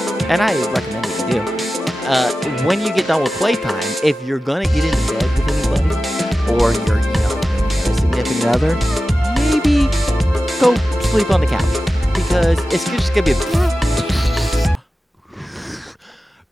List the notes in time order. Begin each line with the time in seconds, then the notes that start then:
Already playing: G3 A3 C4 E4 A4 B4 G5 C6
0.07 muted clean electric guitar stroke, closed hi-hat, cowbell, shaker
0.20 A3 E4 F4 A4 C5 E5, kick, closed hi-hat, shaker
0.35 closed hi-hat, shaker
0.47 F3 C4 A4 E5, cross-stick, open hi-hat
0.63 muted clean electric guitar stroke, closed hi-hat, cowbell, shaker
0.75 A4, kick, snare, closed hi-hat, shaker
0.91 closed hi-hat, shaker
1.03 muted clean electric guitar stroke, cross-stick, open hi-hat, cowbell
1.18 F3 C4 A4 E5, closed hi-hat, shaker
1.30 A3 E4 F4 A4, kick, closed hi-hat, shaker
1.47 closed hi-hat, cowbell, shaker
1.59 open hi-hat
1.74 F3 C4 E4 A4, closed hi-hat, shaker
1.80 D5
1.86 C5, kick, snare, closed hi-hat, cowbell, shaker
2.01 F3 C4 A4 E5, muted clean electric guitar stroke, closed hi-hat, shaker
2.14 D5, open hi-hat
2.29 muted clean electric guitar stroke, closed hi-hat, cowbell, shaker
2.42 A3 E4 F4 B4 E5, kick, closed hi-hat, shaker
2.58 closed hi-hat, shaker
2.69 F3 C4 A4 E5, kick, cross-stick, open hi-hat
2.85 muted clean electric guitar stroke, closed hi-hat, cowbell, shaker
2.97 C5, muted clean electric guitar stroke, kick, snare, closed hi-hat, shaker
3.13 closed hi-hat, shaker
3.25 muted clean electric guitar stroke, cross-stick, open hi-hat, cowbell
3.40 F3 C4 A4 E5, closed hi-hat, shaker
3.53 A3 E4 F4 A4 C5, kick, closed hi-hat, shaker
3.69 cross-stick, closed hi-hat, cowbell, shaker
3.82 open hi-hat
3.97 closed hi-hat, shaker
4.64 A1 G3 A4 C5 G5 C6 E6, kick, closed hi-hat, crash, shaker
4.80 A3, shaker
4.91 A1 G3 C4 E4 A4, cross-stick, open hi-hat
5.08 E4, closed hi-hat, cowbell, shaker
5.20 G3 C5, kick, snare, closed hi-hat, shaker
5.35 G1 A3, shaker
5.48 C4, cross-stick, open hi-hat, cowbell
5.63 A1 G3 C4 E4 A4, closed hi-hat, shaker
5.76 E2 G3 E5, kick, closed hi-hat, shaker
5.90 A3, cowbell, shaker
6.04 C4, open hi-hat
6.18 G3 C4 E4 A4, snare, closed hi-hat, shaker
6.31 G3 D5, kick, snare, closed hi-hat, cowbell, shaker
6.46 G3 A3 C4 E4 A4, shaker
6.59 A1 C4, open hi-hat
6.74 E4, closed hi-hat, cowbell, shaker
6.87 A1 G3 C5, kick, closed hi-hat, shaker
7.02 A3, shaker
7.14 A1 G3 C4 E4 A4, kick, cross-stick, open hi-hat
7.30 E4, closed hi-hat, cowbell, shaker
7.36 D5
7.42 G3 C5, kick, snare, closed hi-hat, shaker
7.58 G1 A3, shaker
7.70 C4, open hi-hat
7.85 A1 G3 C4 E4 A4, closed hi-hat, shaker
7.98 E2 G3, kick, closed hi-hat, shaker
8.13 A3, cross-stick, cowbell, shaker
8.25 C4, open hi-hat
8.41 G3 C4 E4 A4, closed hi-hat, shaker
8.53 G3 E5, kick, snare, closed hi-hat, cowbell, shaker
8.68 G3 A3 C4 E4 A4, shaker
8.81 A1 C4, open hi-hat
8.95 E4 D5, closed hi-hat, cowbell, shaker
9.09 A1 A3 F5, kick, closed hi-hat, shaker
9.24 C4, shaker
9.36 A1 F3 C4 E4 A4, cross-stick, open hi-hat
9.52 F4, closed hi-hat, cowbell, shaker
9.64 A3 D5, kick, snare, closed hi-hat, shaker
9.80 G1 C4, shaker
9.92 E4, open hi-hat
10.07 A1 F3 C4 E4 F4 A4, closed hi-hat, shaker
10.20 E2 A3 C5, kick, closed hi-hat, shaker
10.35 C4, cowbell, shaker
10.48 E4, open hi-hat
10.62 F3 C4 E4 F4 A4, snare, closed hi-hat, shaker
10.76 A3, kick, snare, closed hi-hat, cowbell, shaker
10.90 F3 C4 E4 A4, shaker
11.04 A1 E4 C5, open hi-hat
11.19 F4, closed hi-hat, cowbell, shaker
11.31 A1 A3 G5, kick, closed hi-hat, shaker
11.47 C4, shaker
11.58 A1 F3 C4 E4 A4, kick, cross-stick, open hi-hat
11.75 F4, closed hi-hat, cowbell, shaker
11.87 A3, kick, snare, closed hi-hat, shaker
12.02 G1 C4, shaker
12.15 E4, cross-stick, open hi-hat, cowbell
12.30 A1 F3 C4 E4 F4 A4, closed hi-hat, shaker
12.43 E2 A3, kick, closed hi-hat, shaker
12.58 C4, cross-stick, cowbell, shaker
12.70 A4, open hi-hat
12.86 C4, snare, closed hi-hat, shaker
12.97 F4 C5, kick, snare, closed hi-hat, cowbell, shaker
13.14 F4, shaker
13.25 E1 F3 C4 E4 F4 C5, open hi-hat
13.40 E4, closed hi-hat, cowbell, shaker
13.53 A1 G#3 B4 E5 G#5 D6, kick, closed hi-hat, shaker
13.69 B3, shaker
13.81 A1 E3 B3 D4 G#4, cross-stick, open hi-hat
13.97 E4, closed hi-hat, cowbell, shaker
14.09 G#3 E5, kick, snare, closed hi-hat, shaker
14.25 A1 B3, shaker
14.37 D4, cross-stick, open hi-hat, cowbell
14.52 A1 E3 B3 D4 E4 G#4, closed hi-hat, shaker
14.65 E2 G#3 G#5, kick, closed hi-hat, shaker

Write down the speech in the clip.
and I recommend that you do, uh, when you get done with playtime, if you're going to get into bed with anybody, or you're you know maybe you have a significant other, maybe go sleep on the couch because it's just going to be a.